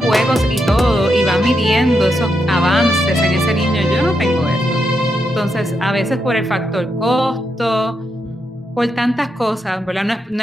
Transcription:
Already playing: tine electric piano A2 C3 E3 B3, ambient pad C3 A3 B3 E4, violin section D5
0.14 violin section C5, snare, clap, closed hi-hat
0.36 tine electric piano C3, violin section C5, kick, closed hi-hat
0.57 tine electric piano E3, violin section D5, closed hi-hat
0.68 kick
0.79 tine electric piano B3, violin section C5, kick, closed hi-hat
1.00 tine electric piano F2, ambient pad D3 C4 F4, violin section B4
1.22 tine electric piano D3
1.43 tine electric piano F2, violin section C5
1.64 tine electric piano D3, violin section A4
1.86 violin section B4
2.07 tine electric piano D3
2.29 tine electric piano F3
2.50 tine electric piano C4, violin section C5
2.72 tine electric piano F2, violin section D5
2.93 tine electric piano D3
3.15 tine electric piano F2, violin section E5
3.36 tine electric piano D3, violin section D5
3.58 violin section C5
3.79 tine electric piano D3, violin section C5
4.00 tine electric piano F3
4.22 tine electric piano C4, violin section B4
4.37 tine electric piano C3
4.41 tine electric piano E3, ambient pad E3 A3 E4, violin section C5
4.45 tine electric piano B2 A3

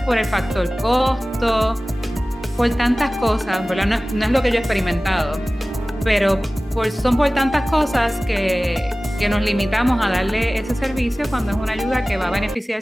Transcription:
Already playing: log drum bass G1, analog synth pad F3 A#3 F4 G4, tine electric piano A#3 D4 F4 A4 C5, grand piano F5
0.11 cross-stick, shaker
0.24 log drum bass G1, open hi-hat, shaker
0.38 log drum bass F1, shaker
0.50 log drum bass G1, tine electric piano A#3 D4 F4 G4, grand piano C5, kick, shaker
0.65 shaker
0.71 grand piano F5
0.78 log drum bass G1, grand piano D5, shaker
0.93 shaker
1.06 kick, shaker
1.20 tine electric piano A#3 D4 F4 A4, shaker
1.33 log drum bass F1, tine electric piano A#3 D4 F4 A4, shaker
1.48 cross-stick, shaker
1.61 kick, shaker
1.76 shaker
1.88 log drum bass G1, tine electric piano F5, shaker
2.03 snare, shaker
2.16 log drum bass F1, tine electric piano A#5, kick, shaker
2.31 shaker
2.44 log drum bass G1, cross-stick, snare, open hi-hat, shaker
2.58 log drum bass A#1, shaker
2.71 log drum bass F1, analog synth pad D#3 A3, tine electric piano A3 D4 D#4 G4, kick, shaker
2.86 shaker
2.98 grand piano G5, shaker
3.12 log drum bass G1, grand piano G5, shaker
3.27 kick, shaker
3.40 tine electric piano A3 D4 D#4 F4, cross-stick, shaker
3.53 log drum bass F1, tine electric piano A3 D4 D#4 G4, grand piano F5, shaker
3.68 shaker
3.81 log drum bass F1, kick, shaker
3.96 cross-stick, shaker
4.09 shaker
4.23 log drum bass A1, shaker
4.35 log drum bass G1, grand piano F5, kick, shaker
4.51 cross-stick, shaker
4.64 log drum bass G1, open hi-hat, shaker
4.78 log drum bass F1, shaker
4.91 log drum bass F1, tine electric piano G3 D4 D#4 G4, grand piano D5, kick, shaker
4.97 tine electric piano A3
5.06 kick, shaker
5.11 grand piano F5
5.18 log drum bass F1, grand piano D#5, shaker
5.34 shaker
5.47 kick, shaker
5.60 tine electric piano A3 D4 D#4 G4, snare, shaker
5.73 log drum bass F1, tine electric piano A3 D4 D#4 G#4, shaker
5.82 tine electric piano A4
5.88 cross-stick, shaker
6.02 log drum bass G1, kick, shaker
6.16 shaker
6.29 log drum bass F1, shaker
6.44 log drum bass G1, snare, shaker
6.57 log drum bass A1, kick, shaker
6.71 log drum bass A1, shaker
6.84 cross-stick, snare, mid tom, open hi-hat, shaker
6.98 log drum bass G1, shaker
7.11 log drum bass G1, analog synth pad F3 A#3, tine electric piano A#3 D4 F4 A4, kick, shaker
7.26 shaker
7.38 grand piano G5, shaker
7.53 log drum bass A#1, grand piano G5, shaker
7.67 kick, shaker
7.80 tine electric piano A#3 D4 F4 C5, cross-stick, shaker
7.93 log drum bass G1, tine electric piano A#3 D4 F4 G4, grand piano F5, shaker
8.08 shaker
8.22 log drum bass G1, kick, shaker
8.36 cross-stick, shaker
8.49 shaker
8.64 log drum bass A#1, shaker
8.76 log drum bass G1, grand piano F5, kick, shaker
8.91 cross-stick, shaker
9.04 log drum bass G1, open hi-hat, shaker
9.19 log drum bass F1, shaker
9.31 log drum bass G1, tine electric piano A#3 D4 F4 G4, grand piano C5, kick, shaker
9.40 tine electric piano A4
9.46 shaker
9.59 log drum bass G1, grand piano D5, shaker
9.74 shaker
9.87 kick, shaker
10.01 tine electric piano A#3 D4 F4 A#4, shaker
10.14 log drum bass F1, tine electric piano A#3 D4 F4 A4, shaker
10.29 cross-stick, shaker
10.42 kick, shaker
10.56 shaker
10.69 log drum bass G1, shaker
10.84 snare, shaker
10.97 log drum bass F1, kick, shaker
11.11 shaker
11.24 log drum bass G1, cross-stick, snare, open hi-hat, shaker
11.39 log drum bass A#1, shaker
11.51 log drum bass F1, analog synth pad D#3 A3 G4 D5, tine electric piano A3 D4 D#4 F#4, kick, shaker
11.60 tine electric piano G4
11.66 shaker
11.79 grand piano G5, shaker
11.93 log drum bass G1, grand piano G5, shaker
12.06 grand piano F5, kick, shaker
12.21 tine electric piano A3 D4 D#4 A4, cross-stick, shaker
12.34 log drum bass F1, tine electric piano A3 D4 D#4 G4, grand piano D5, shaker
12.48 grand piano C5, shaker

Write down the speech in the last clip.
por el factor costo, mm. por tantas cosas, ¿verdad? No es, no es, lo que yo he experimentado, pero por, son por tantas cosas que, que nos limitamos a darle ese servicio cuando es una ayuda que va a beneficiar